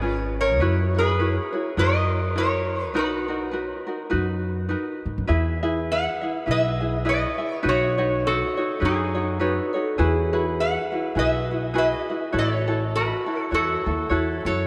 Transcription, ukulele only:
0.02 C#4 F4 G#4 B4
0.60 E4 F#4 B4 C#5
0.95 E4 F#4 C#5
1.19 E4 F#4 B4 C#5
1.53 E4 F#4 C#5
1.77 E4 F#4 A#4 C#5
2.36 E4 F#4 A#4 C#5
2.94 D#4 F#4 A#4 B4
3.28 D#4 F#4 A#4
3.51 D#4 F#4 A#4 B4
3.87 D#4 F#4 A#4
4.10 D#4 F#4 B4
4.69 D#4 F#4 A#4 B4
5.27 E4 G#4 B4 E5
5.63 E4 G#4 B4 E5
6.21 E4 G#4 E5
6.46 E4 G#4 B4 E5
6.80 E4 G#4 E5
7.05 E4 G#4 B4 E5
7.38 E4 G#4 E5
7.63 D#4 F#4 B4 C#5
7.98 D#4 F#4 B4 C#5
8.57 D#4 F#4 C#5
8.80 D#4 F#4 B4 C#5
9.15 D#4 F#4 C#5
9.39 D#4 F#4 B4 C#5
9.74 D#4 F#4 C#5
9.98 E4 F#4 G#4 B4
10.33 E4 F#4 G#4 B4
10.92 E4 F#4 B4
11.15 E4 F#4 G#4 B4
11.51 E4 F#4 B4
11.74 E4 F#4 G#4 B4
12.10 E4 F#4 B4
12.32 E4 F#4 A4 C#5
12.68 E4 F#4 A4 C#5
13.26 E4 F#4 A4
13.51 E4 F#4 A4 C#5
13.86 E4 F#4 A4
14.09 E4 F#4 A4 C#5
14.45 E4 F#4 A4

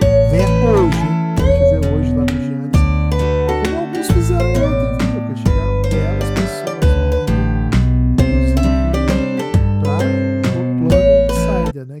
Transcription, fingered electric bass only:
0.01 A1
1.37 E1
2.74 D2
4.10 A1
5.46 G1
6.83 D2
7.28 A1
7.74 B1
8.18 C2
9.54 G2
10.90 A1

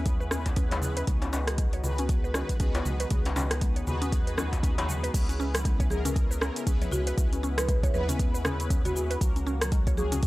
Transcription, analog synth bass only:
Already playing: D#2
1.08 C#2
2.60 C#2
2.85 C#2
3.11 C#2
3.87 D#2
5.14 C#2
6.67 C#2
6.92 C#2
7.18 C#2
7.94 D#2
9.21 C#2

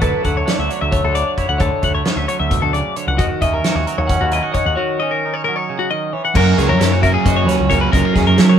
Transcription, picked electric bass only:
0.02 D2
0.25 D2
0.59 D2
0.82 D2
1.04 D2
1.49 D2
1.60 D2
1.83 D2
2.16 D2
2.40 D2
2.63 D2
3.07 C#2
3.19 D#2
3.41 D#2
3.75 D#2
3.98 D#2
4.21 D#2
4.65 D#2
6.36 F#2
6.58 C#2
6.69 F#2
6.80 F#2
7.26 F#2
7.47 D#2
7.60 C#2
7.93 C#2
8.16 D#2
8.27 F#2
8.39 F#3

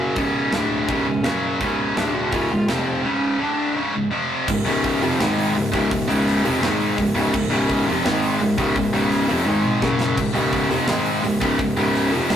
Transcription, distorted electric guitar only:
Already playing: F#2 C#3 F#3
0.15 C#2 G#2 C#3
0.53 D2 A2 D3
0.88 C#2 G#2 C#3
1.06 C#2 G#2
1.24 F#2 C#3 F#3
1.60 C#2 G#2 C#3
1.97 D2 A2 D3
2.33 C#2 G#2 C#3
2.51 C#2 G#2
2.68 F2 C3 F3
3.03 C#2 G#2 C#3
3.39 D2 A2 D3
3.75 C#2 G#2 C#3
3.93 C#2 G#2
4.11 F2 C3 F3
4.48 C#2 G#2
4.65 C#2 G#2 C#3
5.01 F2 C3 F3
5.18 G#2 D#3 G#3
5.54 C#2 G#2
5.72 C#2 G#2 C#3
5.91 C#2 G#2
6.08 C#2 G#2 C#3
6.43 F2 C3 F3
6.61 G#2 D#3 G#3
6.98 C#2 G#2
7.14 C#2 G#2 C#3
7.33 C#2 G#2
7.50 C#2 G#2 C#3
7.86 F2 C3 F3
8.04 G#2 D#3 G#3
8.40 C#2 G#2
8.58 C#2 G#2 C#3
8.76 C#2 G#2
8.93 C#2 G#2 C#3
9.29 F2 C3 F3
9.46 G#2 D#3 G#3
9.81 F#2 C#3 F#3
10.16 C#2 G#2
10.34 C#2 G#2 C#3
10.69 F2 C3 F3
10.87 G#2 D#3 G#3
11.23 C#2 G#2
11.41 C#2 G#2 C#3
11.59 C#2 G#2
11.77 C#2 G#2 C#3
12.11 F2 C3 F3
12.30 G#2 D#3 G#3

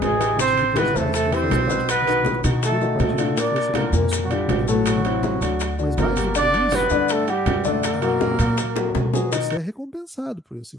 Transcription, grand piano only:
Already playing: G#3 G#4 B4
0.20 E3 E4 G4
0.38 C3 C4 C5
0.75 E3 E4 G4
0.94 C3 C4 C5
1.32 E3 E4 G4
1.70 B2 B3 B4
2.07 D#3 D#4 F#4
2.44 D#3 D#4 F#4
2.81 D#3 D#4 F#4
3.18 D3 D4 F4
3.37 A#2 A#3 A#4
3.74 D3 D4 F4
3.93 A#2 A#3 A#4
4.30 D3 D4 F4
4.68 A2 A3 A4
5.05 C3 C4 E4
5.42 D3 D4 F#4
5.79 D3 D4 F#4
6.16 F#3 F#4 G4
6.35 D3 D4 D5
6.72 F#3 F#4 G4
6.91 D3 D4 D5
7.27 G3 G4 F#5
7.65 D3 D4 D5
8.02 F#3 F#4 A#4
8.39 F#3 F#4 A#4
8.77 F#3 F#4 A#4
9.14 F#3 F#4 G#4
9.32 D#3 D#4 D#5

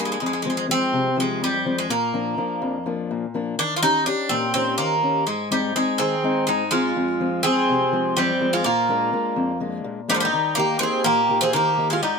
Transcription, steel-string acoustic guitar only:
Already playing: G2 G3 A#3 D4
0.22 F2
0.45 F3 G#3 C4
0.69 F3 G#3 C4
0.93 C3
1.17 F3 G#3 C4
1.41 F2
1.65 F3 G#3 C4
1.90 A#2
2.13 F3 A#3 D4
2.37 F3 A#3 D4
2.62 F2
2.86 F3 A#3 D4
3.11 A#2
3.34 F3 A#3 D4
3.59 D#3
3.83 C#4 D#4 G4
4.07 C#4 D#4 G4
4.31 A#2
4.54 C#4 D#4 G4
4.79 D#3
5.03 C#4 D#4 G4
5.28 G#2
5.51 G#3 C4 D#4
5.75 G#3 C4 D#4
6.00 D#3
6.23 G#3 C4 D#4
6.48 G#2
6.72 G#3 C4 D#4
6.96 F2
7.20 F3 G#3 C4
7.45 F3 G#3 C4
7.69 C3
7.92 F3 G#3 C4
8.17 F2
8.40 F3 G#3 C4
8.66 A#2
8.89 G#3 A#3 D4
9.13 G#3 A#3 D4
9.36 F2
9.60 G#3 A#3 D4
9.84 A#2
10.08 G#3 A#3 D4
10.33 D#3
10.57 A#3 D#4 G4
10.80 A#3 D#4 G4
11.05 A#2
11.29 A#3 D#4 G4
11.54 D#3
11.77 A#3 D#4 G4
12.02 G#2

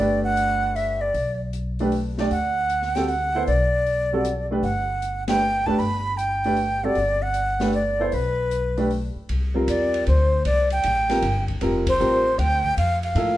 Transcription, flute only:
Already playing: D5
0.24 F#5
0.76 E5
1.01 D5
2.31 F#5
2.96 G5
3.09 F#5
3.47 D5
4.63 F#5
5.28 G5
5.66 A5
5.79 B5
6.17 G5
6.84 D5
7.22 F#5
7.74 D5
8.14 B4
9.69 D5
10.08 C5
10.46 D5
10.72 G5
11.89 C5
12.39 G5
12.78 F5
13.03 F5

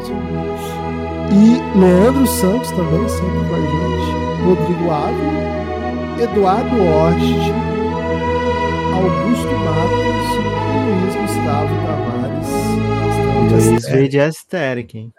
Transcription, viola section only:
0.08 B3
0.28 E4
0.48 G#4
0.68 B4
0.88 G#4
1.10 E4
1.28 B3
1.48 E4
1.67 G#4
1.86 B4
2.06 G#4
2.24 E4
2.43 B3
2.62 E4
2.81 G#4
3.02 B4
3.23 A3
3.41 B3
3.61 D#4
3.79 F#4
3.98 D#4
4.18 B3
4.39 A3
4.60 B3
4.79 D#4
4.97 F#4
5.18 D#4
5.37 B3
5.58 A3
5.78 B3
5.97 D#4
6.17 F#4
6.37 E3 B3
6.56 G#3
6.74 B3
6.94 E4
7.13 B3
7.32 G#3
7.50 E3
7.70 G#3
7.91 B3
8.09 E4
8.29 B3
8.49 G#3
8.68 E3
8.86 G#3
9.05 B3
9.24 E4
9.45 E3
9.64 G#3
9.84 B3
10.01 E4
10.19 B3
10.38 G#3
10.57 E3
10.76 G#3
10.94 B3
11.14 E4
11.33 B3
11.51 G#3
11.70 E3
11.89 G#3
12.07 B3
12.25 E4
12.44 G#3 C#4
12.64 A3
12.82 C#4
13.00 E4
13.17 C#4
13.36 A3
13.58 G#3

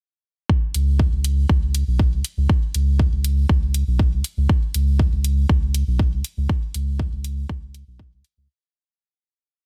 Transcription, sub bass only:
0.74 C#2
1.12 C#2
1.49 C#2
1.87 B1
2.12 C#2
2.37 C#2
2.75 C#2
3.12 C#2
3.49 C#2
3.87 B1
4.12 C#2
4.37 C#2
4.74 C#2
5.12 C#2
5.49 C#2
5.87 B1
6.12 C#2
6.37 C#2
6.75 C#2
7.12 C#2
7.49 C#2
7.87 B1
8.12 C#2
8.37 C#2

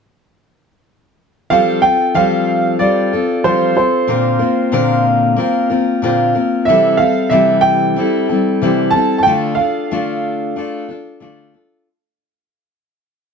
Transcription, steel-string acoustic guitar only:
1.50 F3 G3 C4 F4 A4
1.82 C4 F4 A4
2.14 F3 G3 C4 F4 A4
2.79 G3 C4 F4 A4
3.13 C4 F4 A4
3.44 F3 G3 C4 F4 A4
3.76 C4 F4 A4
4.07 A#2 D3 A#3 C4 F4 A#4
4.39 A#3 C4 F4 A#4
4.72 A#2 D3 A#3 C4 F4 A#4
5.36 A#3 C4 F4 A#4
5.70 A#3 C4 F4 A#4
6.02 A#2 D3 A#3 C4 F4 A#4
6.35 A#3 C4 F4 A#4
6.68 C3 E3 G3 C4 E4 A4
7.00 G3 C4 A4
7.31 C3 E3 G3 C4 E4 A4
7.96 G3 C4 E4 A4
8.29 G3 C4 E4 A4
8.62 C3 E3 G3 C4 E4 A4
8.94 G3 C4 E4 A4
9.26 D3 A3 D4 F4 A4
9.59 D4 F4 A4
9.91 D3 A3 D4 F4 A4
10.56 A3 D4 F4 A4
10.88 D4 F4 A4
11.20 D3 A3 D4 F4 A4
11.54 D4 F4 A4

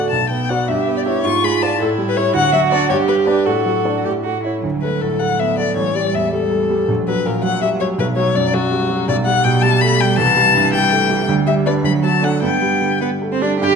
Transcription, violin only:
0.10 A5
0.30 G5
0.49 F#5
0.68 E5
0.97 D5
1.05 C#5
1.24 C#6
1.44 B5
1.62 A5
1.81 A4
2.09 B4
2.17 C#5
2.36 F#5
2.53 E5
2.71 D5
2.89 C#5
3.08 B4
3.26 B4
3.45 A4
4.82 B4
5.01 A4
5.20 F#5
5.39 E5
5.58 D5
5.76 C#5
5.95 D5
6.15 E5
6.33 A4
7.08 B4
7.26 A#4
7.44 F#5
7.62 E5
7.80 C#5
7.99 B4
8.16 C#5
8.35 D5
8.54 F#4
9.09 D5
9.25 F#5
9.44 G5
9.62 A5
9.81 B5
10.00 G5
10.18 A5
10.73 G5
11.47 E5
11.66 D5
11.85 B5
12.04 A5
12.24 F#5
12.43 G5
13.01 B4
13.32 C5
13.43 D5
13.62 G5

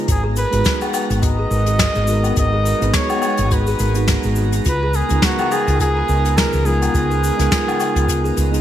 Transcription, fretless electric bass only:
0.08 G#1
0.53 G#1
1.10 G#1
1.51 G#1
1.96 G#1
2.37 G#1
2.82 G#1
3.39 G#1
3.80 G#1
4.25 G#1
4.66 C#2
5.11 C#2
5.68 C#2
6.09 C#2
6.54 C#2
6.95 C#2
7.39 C#2
7.96 C#2
8.38 C#2

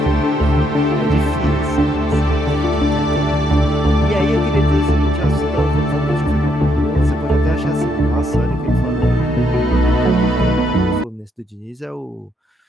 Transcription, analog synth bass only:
0.06 D2
0.40 D2
0.75 D3
1.09 D2
1.43 D2
1.78 D2
2.12 D2
2.47 D3
2.81 D2
3.16 D2
3.50 D2
3.85 D2
4.20 D3
4.54 D2
4.89 D2
5.23 D2
5.57 D2
5.92 D3
6.26 D2
6.61 D2
6.95 D2
7.30 D2
7.64 D3
7.99 D2
8.33 B1
8.68 B1
9.02 B1
9.37 B2
9.71 B1
10.05 F#3
10.40 B1
10.75 F#2

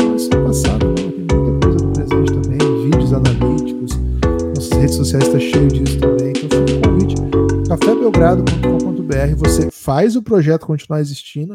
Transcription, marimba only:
0.00 B3 E4 G#4 B4
0.31 C#4 F#4 G#4 B4
0.80 C#4 F#4 G#4 B4
1.29 C#4 F#4 G#4 B4
1.62 C#4 E4 F#4 A4
2.11 C#4 E4 F#4 A4
2.60 C#4 E4 F#4 A4
2.92 B3 D4 F#4 B4
3.41 B3 D4 F#4 B4
4.23 B3 E4 G#4 B4
4.72 B3 E4 G#4 B4
5.21 B3 E4 G#4 B4
5.53 C#4 F#4 G#4 B4
6.02 C#4 F#4 G#4 B4
6.51 C#4 F#4 G#4 B4
6.84 C#4 E4 F#4 A4
7.33 C#4 E4 F#4 A4
7.81 C#4 E4 F#4 A4
8.14 B3 D4 F#4 B4
8.63 B3 D4 F#4 B4
9.44 B3 E4 G#4 B4

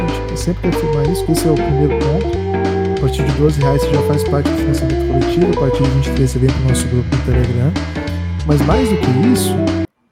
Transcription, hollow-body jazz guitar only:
0.00 A3 C4 G4 B4
0.63 G#3 C4 F#4 A#4
1.58 G3 A#3 F4 A4
1.90 G3 A#3 F4 A4
2.54 F#3 A#3 E4 G4
3.19 F#3 A#3 E4 G4
3.82 E3 A3 D4
4.58 E3 A3 D4
5.41 F3 B3 D#4
6.06 F#3 B3 E4
6.69 F#3 B3 E4
7.34 E3 A3 C4
7.96 D#3 A3 D4
8.59 E3 G3 D4 F#4
9.24 E3 G3 D4 F#4

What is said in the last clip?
A gente sempre quer afirmar isso, que esse é o primeiro ponto. partir de 12 reais você já faz parte do financiamento coletivo, a partir de 23 você vem para o nosso grupo no Telegram. Mas mais do que isso,